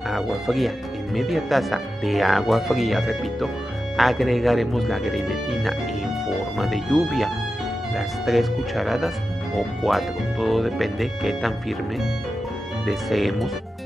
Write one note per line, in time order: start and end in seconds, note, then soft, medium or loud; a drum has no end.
0.00 0.55 G#2 medium
0.00 0.26 F#5 medium
0.15 darbuka tek soft
0.27 0.45 G#3 medium
0.27 0.45 C#4 soft
0.27 0.45 F4 soft
0.27 0.46 G#4 medium
0.27 0.54 F5 medium
0.27 darbuka tek medium
0.42 darbuka tek soft
0.52 0.88 C#2 medium
0.52 0.81 C#5 medium
0.52 darbuka tek medium
0.82 0.99 G#3 soft
0.82 0.98 C#4 soft
0.82 0.99 F4 soft
0.82 0.99 G#4 medium
0.82 1.06 C#5 medium
0.82 darbuka tek medium
0.95 darbuka tek soft
1.08 1.55 C#2 medium
1.08 1.28 B3 medium
1.08 1.31 B4 medium
1.08 darbuka dum medium
1.29 1.59 C#4 medium
1.29 1.36 D4 soft
1.29 1.37 D5 medium
1.34 1.50 G#3 soft
1.34 1.50 C#4 soft
1.34 1.51 F4 soft
1.34 1.51 G#4 medium
1.34 1.60 C#5 medium
1.34 darbuka tek medium
1.48 darbuka tek soft
1.58 1.74 G#3 medium
1.58 1.75 C#4 medium
1.58 1.83 D4 medium
1.58 1.75 F4 medium
1.58 1.75 G#4 medium
1.58 1.84 D5 medium
1.58 darbuka tek soft
1.83 2.36 G#2 medium
1.83 2.13 C#4 medium
1.83 2.15 C#5 medium
1.83 darbuka tek medium
1.99 darbuka tek soft
2.12 2.28 G#3 medium
2.12 2.28 C#4 medium
2.12 2.29 F4 medium
2.12 2.38 F4 medium
2.12 2.29 G#4 medium
2.12 2.37 F5 medium
2.12 darbuka tek medium
2.36 2.69 C#2 medium
2.36 2.66 F#4 medium
2.36 2.66 F#5 medium
2.36 darbuka tek medium
2.36 darbuka dum soft
2.53 darbuka tek soft
2.64 2.81 G#3 medium
2.64 2.81 C#4 medium
2.64 2.91 F4 medium
2.64 2.82 F4 soft
2.64 2.82 G#4 medium
2.64 2.91 F5 medium
2.64 darbuka tek medium
2.89 3.37 C#2 medium
2.89 3.16 C#4 medium
2.89 3.20 C#5 medium
2.89 darbuka dum loud
3.16 3.34 G#3 medium
3.16 3.42 B3 medium
3.16 3.34 C#4 soft
3.16 3.34 F4 soft
3.16 3.45 B4 medium
3.20 3.35 G#4 medium
3.32 darbuka tek soft
3.42 3.59 G#3 medium
3.42 3.55 C#4 medium
3.42 3.59 C#4 medium
3.42 3.59 F4 medium
3.42 3.60 G#4 medium
3.42 3.54 C#5 medium
3.42 darbuka tek medium
3.54 3.67 D4 medium
3.54 3.70 D5 medium
3.68 4.21 G#2 medium
3.68 4.49 C#4 medium
3.68 4.50 C#5 medium
3.68 darbuka tek medium
3.81 darbuka tek soft
3.95 4.12 G#3 medium
3.95 4.12 C#4 medium
3.95 4.12 F4 medium
3.95 4.12 G#4 medium
3.95 darbuka tek medium
4.20 4.54 C#2 medium
4.20 darbuka tek medium
4.20 darbuka dum medium
4.35 darbuka tek soft
4.48 4.65 G#3 medium
4.48 4.65 C#4 medium
4.48 4.65 F4 medium
4.48 4.66 G#4 medium
4.48 darbuka tek medium
4.72 5.20 D2 medium
4.72 5.00 B3 medium
4.72 5.04 B4 loud
4.72 darbuka dum medium
5.00 5.16 A3 soft
5.00 5.26 C#4 medium
5.00 5.17 D4 soft
5.00 5.17 F#4 medium
5.00 5.17 A4 medium
5.00 5.29 C#5 medium
5.00 darbuka tek medium
5.13 darbuka tek soft
5.25 5.41 A3 medium
5.25 5.41 D4 medium
5.25 5.51 D4 medium
5.25 5.41 F#4 medium
5.25 5.42 A4 medium
5.25 5.52 D5 medium
5.50 6.03 A2 medium
5.50 5.78 C#4 medium
5.50 5.81 C#5 medium
5.50 darbuka tek medium
5.77 5.93 A3 medium
5.77 5.93 D4 medium
5.77 6.03 F4 loud
5.77 5.94 F#4 medium
5.77 5.94 A4 medium
5.77 6.05 F5 medium
5.77 darbuka tek medium
6.02 6.36 D2 loud
6.02 6.32 F#4 medium
6.02 6.33 F#5 loud
6.02 darbuka tek medium
6.02 darbuka dum medium
6.17 darbuka tek soft
6.30 6.46 A3 soft
6.30 6.46 D4 medium
6.30 6.57 F4 medium
6.30 6.47 F#4 soft
6.30 6.47 A4 medium
6.30 6.60 F5 medium
6.30 darbuka tek medium
6.56 7.01 D2 medium
6.56 6.84 F#4 medium
6.56 6.83 F#5 loud
6.56 darbuka dum medium
6.82 6.98 A3 medium
6.82 6.98 D4 soft
6.82 6.99 F#4 medium
6.82 7.06 G#4 medium
6.82 6.99 A4 medium
6.82 7.11 G#5 medium
6.82 darbuka tek medium
6.96 darbuka tek soft
7.06 7.22 A3 medium
7.06 7.22 D4 medium
7.06 7.22 F#4 soft
7.06 7.23 A4 medium
7.06 7.32 A4 medium
7.06 7.33 A5 loud
7.06 darbuka tek medium
7.22 darbuka tek soft
7.31 7.84 A2 medium
7.31 7.60 G#4 medium
7.31 7.60 G#5 loud
7.31 darbuka tek medium
7.46 darbuka tek soft
7.59 7.75 A3 medium
7.59 7.75 D4 medium
7.59 7.76 F#4 soft
7.59 7.85 F#4 medium
7.59 7.76 A4 medium
7.59 7.86 F#5 medium
7.59 darbuka tek medium
7.72 darbuka tek soft
7.84 8.16 G#2 medium
7.84 8.12 F4 medium
7.84 8.12 F5 loud
7.84 darbuka tek medium
7.84 darbuka dum medium
7.99 darbuka tek soft
8.11 8.27 A3 medium
8.11 8.28 D4 soft
8.11 8.36 F#4 medium
8.11 8.28 F#4 soft
8.11 8.29 A4 medium
8.11 8.39 F#5 medium
8.11 darbuka tek medium
8.36 8.82 C#2 medium
8.36 8.65 B3 medium
8.36 8.67 B4 medium
8.36 darbuka dum loud
8.63 8.79 G#3 soft
8.63 8.79 C#4 soft
8.63 8.89 C#4 medium
8.63 8.79 F4 soft
8.63 8.80 G#4 medium
8.63 8.90 C#5 medium
8.63 darbuka tek medium
8.75 darbuka tek soft
8.87 9.03 G#3 medium
8.87 9.03 C#4 medium
8.87 9.03 F4 soft
8.87 9.04 G#4 medium
8.87 9.16 D5 medium
8.87 darbuka tek medium
8.92 9.14 D4 medium
9.12 9.64 G#2 medium
9.12 9.45 C#5 medium
9.12 darbuka tek medium
9.16 9.42 C#4 medium
9.26 darbuka tek soft
9.41 9.56 G#3 medium
9.41 9.57 C#4 medium
9.41 9.57 F4 medium
9.41 9.67 F4 medium
9.41 9.57 G#4 medium
9.41 9.69 F5 medium
9.41 darbuka tek medium
9.65 9.96 C#2 medium
9.65 9.94 F#4 medium
9.65 9.97 F#5 medium
9.65 darbuka tek medium
9.65 darbuka dum soft
9.80 darbuka tek soft
9.93 10.08 G#3 medium
9.93 10.08 C#4 soft
9.93 10.09 F4 medium
9.93 10.19 F4 medium
9.93 10.09 G#4 medium
9.93 10.21 F5 medium
9.93 darbuka tek medium
10.18 10.63 C#2 loud
10.18 10.49 C#5 medium
10.18 darbuka dum medium
10.23 10.47 C#4 medium
10.44 10.59 G#3 soft
10.44 10.70 B3 medium
10.44 10.59 C#4 soft
10.44 10.60 F4 soft
10.44 10.60 G#4 soft
10.44 10.73 B4 medium
10.44 darbuka tek medium
10.57 darbuka tek soft
10.70 10.84 G#3 medium
10.70 10.84 C#4 medium
10.70 10.82 C#4 medium
10.70 10.85 F4 medium
10.70 10.85 G#4 medium
10.70 10.85 C#5 medium
10.82 10.93 D4 medium
10.82 10.96 D5 medium
10.92 11.44 G#2 medium
10.92 11.74 C#4 medium
10.92 11.74 C#5 medium
10.92 darbuka tek medium
11.20 11.35 G#3 medium
11.20 11.36 C#4 medium
11.20 11.36 F4 medium
11.20 11.36 G#4 medium
11.20 darbuka tek medium
11.45 11.76 C#2 medium
11.45 darbuka tek medium
11.45 darbuka dum medium
11.60 darbuka tek soft
11.73 11.88 G#3 medium
11.73 11.88 C#4 medium
11.73 11.88 F4 medium
11.73 11.89 G#4 medium
11.73 darbuka tek medium
11.97 12.42 D2 loud
11.97 12.22 C#4 medium
11.97 12.26 C#5 loud
11.97 darbuka dum medium
12.23 12.39 A3 medium
12.23 12.47 B3 medium
12.23 12.39 D4 soft
12.23 12.39 F#4 soft
12.23 12.40 A4 medium
12.23 12.48 B4 medium
12.23 darbuka tek medium
12.36 darbuka tek soft
12.47 12.63 A3 medium
12.47 12.72 C#4 medium
12.47 12.63 D4 medium
12.47 12.64 F#4 medium
12.47 12.64 A4 medium
12.47 12.73 C#5 medium
12.47 darbuka tek medium
12.70 13.23 A2 medium
12.70 12.99 D4 medium
12.70 13.01 D5 medium
12.70 darbuka tek medium
12.86 darbuka tek soft
12.99 13.15 A3 medium
12.99 13.24 C#4 medium
12.99 13.15 D4 soft
12.99 13.16 F#4 medium
12.99 13.16 A4 medium
12.99 13.27 C#5 medium
12.99 darbuka tek medium
13.24 13.55 D2 medium
13.24 13.52 B3 medium
13.24 13.54 B4 medium
13.24 darbuka tek medium
13.24 darbuka dum medium
13.51 13.60 A3 soft
13.51 13.60 D4 medium
13.51 13.60 D4 soft
13.51 13.60 F#4 soft
13.51 13.60 A4 medium
13.51 13.60 D5 medium
13.51 darbuka tek medium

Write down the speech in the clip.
agua fría. En media taza de agua fría, repito, agregaremos la grenetina en forma de lluvia las tres cucharadas o cuatro. Todo depende qué tan firme deseemos